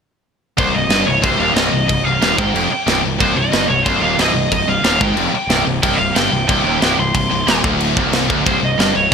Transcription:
0.57 picked electric bass C1, distorted electric guitar C2, lead electric guitar C5, kick, crash
0.73 picked electric bass C1, distorted electric guitar C2, lead electric guitar D#5
0.90 picked electric bass G1, distorted electric guitar G2, snare, crash
1.06 picked electric bass C1, distorted electric guitar C2, lead electric guitar C#5
1.22 picked electric bass C1, distorted electric guitar C2, lead electric guitar C5, kick, crash
1.38 picked electric bass D#1, distorted electric guitar D#2, lead electric guitar F5
1.54 picked electric bass C1, distorted electric guitar C2, lead electric guitar D#5, snare, crash
1.72 picked electric bass C1, distorted electric guitar C2
1.87 picked electric bass C1, distorted electric guitar C2, lead electric guitar D#5, kick, crash
2.04 picked electric bass C1, distorted electric guitar C2, lead electric guitar F5
2.21 picked electric bass D#1, distorted electric guitar D#2, snare, crash
2.38 picked electric bass G#1, distorted electric guitar G#2, lead electric guitar G5, kick
2.54 picked electric bass F1, distorted electric guitar F2, crash
2.69 muted picked electric bass stroke, muted distorted electric guitar stroke
2.87 picked electric bass C1, distorted electric guitar C2, snare, crash
3.03 picked electric bass C1, distorted electric guitar C2
3.18 picked electric bass C1, distorted electric guitar C2, lead electric guitar C5, kick, crash
3.36 picked electric bass C1, distorted electric guitar C2, lead electric guitar D#5
3.52 picked electric bass G1, distorted electric guitar G2, snare, crash
3.68 picked electric bass C1, distorted electric guitar C2, lead electric guitar C#5
3.84 picked electric bass C1, distorted electric guitar C2, lead electric guitar C5, kick, crash
4.00 picked electric bass D#1, distorted electric guitar D#2, lead electric guitar F5
4.18 picked electric bass C1, distorted electric guitar C2, lead electric guitar D#5, snare, crash
4.32 picked electric bass C1, distorted electric guitar C2
4.52 picked electric bass C1, distorted electric guitar C2, lead electric guitar D#5, kick, crash
4.66 picked electric bass C1, distorted electric guitar C2, lead electric guitar F5
4.82 picked electric bass D#1, distorted electric guitar D#2, snare, crash
5.00 picked electric bass G#1, distorted electric guitar G#2, lead electric guitar G5, kick
5.14 picked electric bass F1, distorted electric guitar F2, crash
5.31 muted picked electric bass stroke, muted distorted electric guitar stroke
5.47 picked electric bass C1, distorted electric guitar C2, snare, crash
5.65 picked electric bass C1, distorted electric guitar C2
5.82 picked electric bass C1, distorted electric guitar C2, lead electric guitar G5, kick, crash
5.94 lead electric guitar D#5 F5
5.99 picked electric bass C1, distorted electric guitar C2
6.15 picked electric bass G1, distorted electric guitar G2, lead electric guitar G5, snare, crash
6.31 picked electric bass C1, distorted electric guitar C2
6.47 picked electric bass C1, distorted electric guitar C2, lead electric guitar G5, kick, crash
6.64 picked electric bass D#1, distorted electric guitar D#2
6.80 picked electric bass C1, distorted electric guitar C2, snare, crash
6.97 picked electric bass C1, distorted electric guitar C2, lead electric guitar C6
7.14 picked electric bass C1, distorted electric guitar C2, kick, crash
7.30 picked electric bass C1, distorted electric guitar C2
7.45 picked electric bass D#1, distorted electric guitar D#2, snare, crash
7.63 picked electric bass D1, distorted electric guitar D2, kick
7.80 crash
7.96 picked electric bass C1, distorted electric guitar C2, kick
8.13 snare, crash
8.29 picked electric bass D1, distorted electric guitar D2, kick
8.46 picked electric bass C1, distorted electric guitar C2, lead electric guitar C5, kick, crash
8.61 picked electric bass C1, distorted electric guitar C2
8.65 lead electric guitar D#5
8.78 picked electric bass G1, distorted electric guitar G2, snare, crash
8.94 picked electric bass C1, distorted electric guitar C2, lead electric guitar C#5
9.11 distorted electric guitar C2

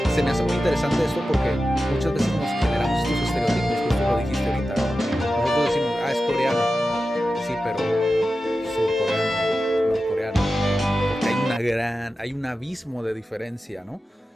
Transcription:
0.05 picked electric bass A#1, twelve-string acoustic guitar A#2 D3 F3 A#3 D4 A4, overdriven electric guitar A#2 D3 F3, fiddle C5, kick, closed hi-hat
0.26 overdriven electric guitar A#2 D3, fiddle G4
0.48 overdriven electric guitar A#2 D3 F3, twelve-string acoustic guitar F3 A#3 D4 A4, fiddle D4, closed hi-hat
0.69 overdriven electric guitar A#2 D3, twelve-string acoustic guitar F3 A#3 D4 A4
0.90 picked electric bass A#1, overdriven electric guitar A#2 D3, twelve-string acoustic guitar F3 A#3 D4 A4, snare, closed hi-hat
1.12 overdriven electric guitar A#2 D3 F3
1.33 picked electric bass C2, overdriven electric guitar C3 G3 C4, twelve-string acoustic guitar C3 G3 C4 D4 G4, kick, closed hi-hat
1.55 overdriven electric guitar C3 G3
1.75 overdriven electric guitar C3 G3 C4, twelve-string acoustic guitar G3 C4, closed hi-hat
1.80 twelve-string acoustic guitar D4 G4
1.99 overdriven electric guitar C3 G3, twelve-string acoustic guitar C4 D4 G4
2.19 picked electric bass A1, overdriven electric guitar C3 G3, twelve-string acoustic guitar G3 C4 D4 G4, fiddle C5, snare, closed hi-hat
2.41 overdriven electric guitar C3 G3 C4, fiddle F5
2.61 picked electric bass A#1, twelve-string acoustic guitar A#2 D3 F3 A#3 D4 A4, overdriven electric guitar A#2 D3 F3, fiddle G5, kick, closed hi-hat
2.84 overdriven electric guitar A#2 D3, fiddle A#5
3.04 overdriven electric guitar A#2 D3 F3, twelve-string acoustic guitar F3 A#3 D4 A4, fiddle C6, closed hi-hat
3.26 overdriven electric guitar A#2 D3, twelve-string acoustic guitar F3 A#3 D4 A4, fiddle F5
3.47 picked electric bass A#1, overdriven electric guitar A#2 D3, twelve-string acoustic guitar F3 A#3 D4 A4, snare, closed hi-hat
3.69 overdriven electric guitar A#2 D3 F3
3.90 picked electric bass C2, overdriven electric guitar C3 G3 C4, twelve-string acoustic guitar C3 G3 C4 D4 G4, kick, closed hi-hat
4.12 overdriven electric guitar C3 G3
4.33 overdriven electric guitar C3 G3 C4, twelve-string acoustic guitar G3 C4 D4 G4, closed hi-hat
4.55 overdriven electric guitar C3 G3, twelve-string acoustic guitar C4 D4 G4
4.76 picked electric bass C2, overdriven electric guitar C3 G3, twelve-string acoustic guitar G3 C4 D4, snare, closed hi-hat
4.80 twelve-string acoustic guitar G4
4.99 overdriven electric guitar C3 G3 C4, twelve-string acoustic guitar C4 D4 G4, snare
5.12 floor tom
5.20 twelve-string acoustic guitar A#2 D3 F3 A#3 D4 A#4
5.46 fiddle D5
5.64 twelve-string acoustic guitar F3 A#3 D4 A#4, fiddle A#4
6.05 twelve-string acoustic guitar F3 A#3 D4 A#4, fiddle A#4
6.26 twelve-string acoustic guitar F3 A#3 D4 A#4, fiddle C5
6.49 twelve-string acoustic guitar A#2 D3 F3 A#3 D4 A#4, fiddle D5
6.92 twelve-string acoustic guitar F3 A#3 D4 A#4
7.15 twelve-string acoustic guitar F3 A#3 D4 A#4
7.35 twelve-string acoustic guitar F3 A#3 D4 A#4
7.77 twelve-string acoustic guitar A2 E3 A3 C4 E4 A4
8.00 fiddle C5
8.22 twelve-string acoustic guitar A3 C4 E4 A4, fiddle A4
8.44 twelve-string acoustic guitar A3 C4 E4 A4
8.64 twelve-string acoustic guitar A3 C4 E4 A4, fiddle A4
8.88 fiddle C5
9.07 twelve-string acoustic guitar A2 E3 A3 C4 E4 A4, fiddle E5
9.51 twelve-string acoustic guitar A3 C4 E4 A4
9.94 twelve-string acoustic guitar A3 C4 E4 A4
10.35 picked electric bass G1, overdriven electric guitar G2 D3 G3 B3 D4 G4, twelve-string acoustic guitar G2 D3 G3 B3 D4 B4, kick, crash
10.57 overdriven electric guitar G3 B3 D4 G4
10.61 fiddle D5
10.78 overdriven electric guitar G3 B3 D4 G4, twelve-string acoustic guitar G3 B3 D4 B4, fiddle B4, closed hi-hat
10.99 overdriven electric guitar G3 B3 D4 G4, twelve-string acoustic guitar G3 B3 D4 B4
11.21 twelve-string acoustic guitar G3 B3 D4 B4, fiddle B4, snare, closed hi-hat
11.45 fiddle C5

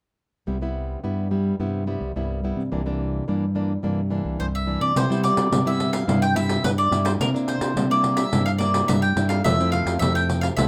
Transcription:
0.47 fingered electric bass C2, nylon-string guitar C3 G3 B3 E4
0.61 nylon-string guitar G3 B3 E4
1.03 nylon-string guitar G2 G3 B3 E4, fingered electric bass G2
1.31 nylon-string guitar G3 B3 E4
1.60 fingered electric bass G2, nylon-string guitar C3 G3 B3 E4
1.87 nylon-string guitar G3 B3 E4
2.01 fingered electric bass C2
2.16 fingered electric bass C2, nylon-string guitar G2 G3 B3 E4
2.44 nylon-string guitar G3 B3 E4
2.56 fingered electric bass C3
2.72 fingered electric bass C2, nylon-string guitar C3 E3 A#3 D4
2.86 nylon-string guitar E3 A#3 D4
3.28 nylon-string guitar G2 E3 A#3 D4, fingered electric bass G2
3.55 nylon-string guitar E3 A#3 D4
3.83 fingered electric bass G2, nylon-string guitar C3 E3 A#3 D4
4.10 nylon-string guitar E3 A#3 D4
4.25 fingered electric bass C2
4.39 fingered electric bass C2, nylon-string guitar G2, mandolin C5
4.55 mandolin E5
4.67 nylon-string guitar E3 A#3 D4
4.81 fingered electric bass C3, mandolin D5
4.95 nylon-string guitar C3 G3 B3 E4, fingered electric bass C3, mandolin C5, pandeiro
5.10 nylon-string guitar G3 B3 E4, pandeiro
5.24 mandolin D5, pandeiro
5.37 fingered electric bass C3, pandeiro
5.51 nylon-string guitar G2 G3 B3 E4, fingered electric bass C3, pandeiro
5.66 nylon-string guitar G3 B3 E4, mandolin E5, pandeiro
5.80 pandeiro
5.93 mandolin F5, pandeiro
6.07 fingered electric bass G2, nylon-string guitar C3 G3 B3 E4, pandeiro
6.22 mandolin G5, pandeiro
6.35 nylon-string guitar G3 B3 E4, mandolin E5, pandeiro
6.49 pandeiro
6.63 nylon-string guitar G2, fingered electric bass G2, mandolin B4, pandeiro
6.78 mandolin D5, pandeiro
6.91 fingered electric bass G2, nylon-string guitar G3 B3 E4, pandeiro
7.05 mandolin C5, pandeiro
7.20 nylon-string guitar C3 A#3 D4 E4, fingered electric bass C3, mandolin A#4, pandeiro
7.34 nylon-string guitar A#3 D4 E4, pandeiro
7.48 mandolin C5, pandeiro
7.61 fingered electric bass C3, pandeiro
7.75 fingered electric bass C3, nylon-string guitar G3 A#3 D4 E4, pandeiro
7.90 nylon-string guitar A#3 D4 E4, mandolin D5, pandeiro
8.04 pandeiro
8.17 mandolin E5, pandeiro
8.32 fingered electric bass G2, nylon-string guitar C3 A#3 D4 E4, pandeiro
8.46 mandolin F5, pandeiro
8.58 nylon-string guitar A#3 D4 E4, mandolin D5, pandeiro
8.74 pandeiro
8.88 fingered electric bass G2, nylon-string guitar G3, mandolin E5, pandeiro
9.02 mandolin G5, pandeiro
9.16 fingered electric bass G2, nylon-string guitar A#3 D4 E4, pandeiro
9.29 mandolin F5, pandeiro
9.44 fingered electric bass F2, nylon-string guitar F3 A3 C4 E4, mandolin E5, pandeiro
9.60 nylon-string guitar A3 C4 E4, pandeiro
9.72 mandolin F5, pandeiro
9.86 fingered electric bass F2, pandeiro
9.99 fingered electric bass F2, nylon-string guitar C3 A3 C4 E4, mandolin E5, pandeiro
10.15 mandolin G5, pandeiro
10.30 pandeiro
10.41 mandolin F5, pandeiro
10.57 fingered electric bass C2, nylon-string guitar F3 A3 C4 E4, mandolin E5, pandeiro

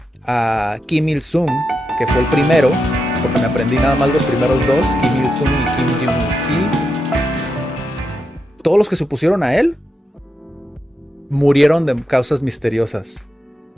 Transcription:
1.48 upright piano A5
1.69 upright piano F#5
1.89 upright piano A5
2.08 picked electric bass B1, clean electric guitar B2 F#3 A3 D4 F#4, overdriven electric guitar B2 F#3 B3 D4, kick, closed hi-hat
2.12 overdriven electric guitar F#4
2.32 upright piano G5, closed hi-hat
2.41 picked electric bass B2, closed hi-hat
2.53 snare, closed hi-hat
2.71 picked electric bass B1, overdriven electric guitar B2 F#3 B3 D4 F#4, upright piano F#5, closed hi-hat
2.84 kick, closed hi-hat
2.92 clean electric guitar B2 F#3 A3 D4 F#4, kick, closed hi-hat
3.15 picked electric bass E2, closed hi-hat
3.35 picked electric bass C2, upright piano E5, snare, closed hi-hat
3.58 closed hi-hat
3.68 closed hi-hat
3.76 picked electric bass D2, clean electric guitar D3 A3 C4, overdriven electric guitar D3 F#3 A3 D4 F#4, upright piano D5, kick, closed hi-hat
3.81 overdriven electric guitar C5
3.99 closed hi-hat
4.09 picked electric bass D3
4.18 upright piano C5, snare, closed hi-hat
4.39 picked electric bass D2, overdriven electric guitar F#3 A3 D4 F#4 C5, closed hi-hat
4.43 overdriven electric guitar D3
4.52 kick
4.60 clean electric guitar D3 A3 C4, kick, closed hi-hat
4.72 snare
4.82 picked electric bass F#2, upright piano A5, kick, closed hi-hat
5.03 picked electric bass D2, upright piano F#5, snare, closed hi-hat
5.18 upright piano A5
5.24 upright piano G#5, closed hi-hat
5.36 closed hi-hat
5.44 picked electric bass E2, clean electric guitar E3 B3 D4 G#4, overdriven electric guitar E3 B3 D4, kick, closed hi-hat
5.48 overdriven electric guitar G#4 B4
5.66 upright piano F#5, closed hi-hat
5.78 picked electric bass E3, closed hi-hat
5.88 snare, closed hi-hat
6.07 picked electric bass E2, overdriven electric guitar E3 B3 D4 G#4 B4, upright piano E5, closed hi-hat
6.20 kick, closed hi-hat
6.29 clean electric guitar E3 B3 D4 G#4, kick, closed hi-hat
6.42 snare
6.52 picked electric bass G#2, closed hi-hat
6.72 picked electric bass D2, upright piano G#5, snare, closed hi-hat
6.94 closed hi-hat
7.05 closed hi-hat
7.12 picked electric bass C2, overdriven electric guitar C3 E3 G3 C4 E4, clean electric guitar C3 E3 C4 D4 G4, upright piano E5, kick, snare
7.16 overdriven electric guitar C5
7.36 snare
7.46 picked electric bass C3
7.56 upright piano D5, high tom
7.76 picked electric bass C2, overdriven electric guitar C3 E3 G3 C4 E4 C5, high tom
7.97 clean electric guitar C3 E3 C4 D4 G4, kick, mid tom
8.09 mid tom
8.18 picked electric bass E2, mid tom
8.29 mid tom
8.39 picked electric bass G2, mid tom
8.50 floor tom
8.61 floor tom
8.71 floor tom

